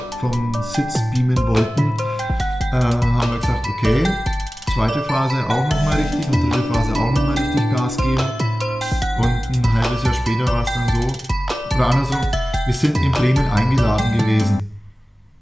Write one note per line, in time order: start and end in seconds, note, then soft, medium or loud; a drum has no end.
0.00 0.31 E1 medium
0.00 1.99 B3 medium
0.00 1.47 D4 medium
0.00 0.91 F#4 medium
0.00 0.62 G4 medium
0.12 0.28 A5 medium
0.12 0.29 A6 medium
0.12 closed hi-hat medium
0.33 0.49 B5 medium
0.33 0.50 B6 medium
0.33 closed hi-hat medium
0.54 0.70 D5 medium
0.54 0.70 D6 medium
0.54 closed hi-hat medium
0.74 0.91 G5 loud
0.74 0.91 G6 medium
0.74 closed hi-hat medium
0.95 1.15 A2 loud
0.95 1.11 A5 medium
0.95 1.12 A6 medium
0.95 closed hi-hat medium
1.15 closed hi-hat medium
1.36 1.59 A1 loud
1.36 1.53 C5 medium
1.36 1.53 C6 medium
1.36 closed hi-hat medium
1.56 1.77 A2 loud
1.56 1.74 E5 medium
1.56 1.73 E6 medium
1.56 snare loud
1.56 clap medium
1.56 closed hi-hat medium
1.77 2.27 A2 loud
1.77 1.94 B5 medium
1.77 1.95 B6 medium
1.77 closed hi-hat medium
1.98 2.15 C5 medium
1.98 2.15 C6 medium
1.98 closed hi-hat medium
2.19 2.35 G5 medium
2.19 2.36 G6 medium
2.19 closed hi-hat medium
2.29 2.39 A1 loud
2.40 2.60 G1 loud
2.40 2.56 F#5 medium
2.40 2.57 F#6 medium
2.40 closed hi-hat medium
2.60 2.83 G1 loud
2.60 2.77 G5 medium
2.60 2.77 G6 medium
2.60 closed hi-hat medium
2.81 3.01 B1 loud
2.81 closed hi-hat medium
2.91 closed hi-hat medium
3.02 3.42 G1 loud
3.02 3.18 B5 medium
3.02 3.19 B6 medium
3.02 closed hi-hat medium
3.22 3.39 D5 medium
3.22 3.39 D6 medium
3.22 snare loud
3.22 clap medium
3.22 closed hi-hat medium
3.43 3.63 B1 loud
3.43 3.59 A5 medium
3.43 3.60 A6 medium
3.43 closed hi-hat medium
3.64 3.80 B5 medium
3.64 3.81 B6 medium
3.64 closed hi-hat medium
3.85 4.24 G1 loud
3.85 4.01 D5 medium
3.85 4.01 D6 medium
3.85 closed hi-hat medium
4.05 4.21 G5 loud
4.05 4.22 G6 medium
4.05 closed hi-hat medium
4.26 4.46 G1 loud
4.26 4.42 A5 medium
4.26 4.43 A6 medium
4.26 closed hi-hat soft
4.33 closed hi-hat soft
4.40 closed hi-hat medium
4.47 closed hi-hat medium
4.52 closed hi-hat medium
4.57 closed hi-hat medium
4.62 closed hi-hat medium
4.67 4.87 F#1 loud
4.67 4.84 B5 medium
4.67 4.84 B6 medium
4.67 closed hi-hat medium
4.88 5.05 D5 medium
4.88 5.04 D6 medium
5.09 5.25 A5 medium
5.09 5.26 A6 medium
5.30 5.46 B5 medium
5.30 5.46 B6 medium
5.50 5.66 F#5 medium
5.50 5.67 F#6 medium
5.71 5.91 E1 loud
5.71 7.41 G3 loud
5.71 5.87 E5 loud
5.71 5.88 E6 medium
5.71 closed hi-hat medium
5.71 crash loud
5.92 6.11 E1 loud
5.92 7.15 B3 medium
5.92 6.08 G5 medium
5.92 6.08 G6 medium
5.92 closed hi-hat medium
6.12 6.94 D4 medium
6.12 closed hi-hat medium
6.23 closed hi-hat medium
6.33 6.53 E2 loud
6.33 6.75 E4 medium
6.33 6.49 B5 medium
6.33 6.50 B6 medium
6.33 closed hi-hat medium
6.53 8.89 G4 medium
6.53 6.70 D5 medium
6.53 6.70 D6 medium
6.53 snare loud
6.53 clap medium
6.53 closed hi-hat medium
6.74 7.07 E1 loud
6.74 9.36 E4 medium
6.74 6.90 A5 medium
6.74 6.91 A6 medium
6.74 closed hi-hat medium
6.95 9.75 D4 medium
6.95 7.11 B5 medium
6.95 7.12 B6 medium
6.95 closed hi-hat medium
7.05 7.15 B1 loud
7.15 7.48 A1 loud
7.15 10.26 B3 medium
7.15 7.33 D5 medium
7.15 7.32 D6 medium
7.15 closed hi-hat medium
7.36 7.53 G5 loud
7.36 7.53 G6 medium
7.36 closed hi-hat medium
7.47 7.57 E2 loud
7.57 7.77 A2 loud
7.57 7.73 A5 medium
7.57 7.74 A6 medium
7.57 closed hi-hat medium
7.77 closed hi-hat medium
7.98 8.21 A1 loud
7.98 8.15 C5 medium
7.98 8.15 C6 medium
7.98 closed hi-hat medium
8.18 8.39 A2 loud
8.18 8.36 E5 medium
8.18 8.35 E6 medium
8.18 snare loud
8.18 clap loud
8.18 closed hi-hat medium
8.39 8.89 A2 loud
8.39 8.56 B5 medium
8.39 8.57 B6 medium
8.39 closed hi-hat medium
8.60 8.77 C5 medium
8.60 8.77 C6 medium
8.60 closed hi-hat medium
8.81 8.97 G5 medium
8.81 8.98 G6 medium
8.81 open hi-hat medium
8.91 9.01 A1 loud
9.02 9.22 G1 loud
9.02 9.18 F#5 loud
9.02 9.19 F#6 medium
9.02 closed hi-hat medium
9.23 9.45 G1 loud
9.23 9.39 G5 medium
9.23 9.39 G6 medium
9.23 closed hi-hat medium
9.43 9.63 B1 loud
9.43 closed hi-hat medium
9.54 closed hi-hat medium
9.64 10.04 G1 loud
9.64 9.80 B5 medium
9.64 9.81 B6 medium
9.64 closed hi-hat medium
9.84 10.01 D5 medium
9.84 10.01 D6 medium
9.84 snare loud
9.84 clap loud
9.84 closed hi-hat medium
10.05 10.25 B1 loud
10.05 10.22 A5 medium
10.05 10.22 A6 medium
10.05 closed hi-hat medium
10.26 10.42 B5 medium
10.26 10.43 B6 medium
10.26 closed hi-hat medium
10.47 10.86 G1 loud
10.47 10.64 D5 medium
10.47 10.63 D6 medium
10.47 closed hi-hat medium
10.67 10.83 G5 loud
10.67 10.84 G6 medium
10.67 closed hi-hat medium
10.88 11.08 G1 loud
10.88 11.04 A5 medium
10.88 11.05 A6 medium
10.88 closed hi-hat medium
10.95 closed hi-hat medium
11.02 closed hi-hat medium
11.09 closed hi-hat medium
11.14 closed hi-hat medium
11.19 closed hi-hat medium
11.24 closed hi-hat medium
11.29 11.49 F#1 loud
11.29 11.46 B5 medium
11.29 11.46 B6 medium
11.29 closed hi-hat medium
11.49 11.67 D5 medium
11.49 11.67 D6 medium
11.49 snare loud
11.49 clap loud
11.49 closed hi-hat medium
11.71 12.21 G1 loud
11.71 11.87 A5 medium
11.71 11.88 A6 medium
11.71 closed hi-hat medium
11.92 12.08 B5 medium
11.92 12.08 B6 medium
11.92 closed hi-hat medium
12.12 12.28 F#5 medium
12.12 12.29 F#6 medium
12.12 closed hi-hat medium
12.12 open hi-hat medium
12.23 12.32 G1 loud
12.23 closed hi-hat soft
12.33 12.53 E1 loud
12.33 12.49 E5 loud
12.33 12.50 E6 medium
12.33 closed hi-hat medium
12.53 12.73 E1 loud
12.53 12.70 G5 medium
12.53 12.70 G6 medium
12.53 closed hi-hat medium
12.74 closed hi-hat medium
12.85 closed hi-hat medium
12.95 13.15 E2 loud
12.95 13.11 B5 medium
12.95 13.12 B6 medium
12.95 closed hi-hat medium
13.15 13.32 D5 medium
13.15 13.32 D6 medium
13.15 snare loud
13.15 clap medium
13.15 closed hi-hat medium
13.36 13.69 E1 loud
13.36 13.52 A5 medium
13.36 13.53 A6 medium
13.36 closed hi-hat medium
13.57 13.73 B5 medium
13.57 13.74 B6 medium
13.57 closed hi-hat medium
13.67 13.77 B1 loud
13.78 14.10 A1 loud
13.78 13.95 D5 medium
13.78 13.94 D6 medium
13.78 closed hi-hat medium
13.98 14.60 G3 medium
13.98 14.15 G5 loud
13.98 14.15 G6 medium
13.98 closed hi-hat medium
14.09 14.19 E2 loud
14.19 14.39 A2 loud
14.19 14.60 A3 medium
14.19 14.35 A5 medium
14.19 14.36 A6 medium
14.19 closed hi-hat medium
14.40 14.60 C4 medium
14.40 closed hi-hat medium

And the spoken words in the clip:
vom Sitz beamen wollten, äh, haben wir gesagt, okay, zweite Phase auch nochmal richtig und dritte Phase auch nochmal richtig Gas geben. Und ein halbes Jahr später war es dann so, oder andersrum, wir sind in Bremen eingeladen gewesen.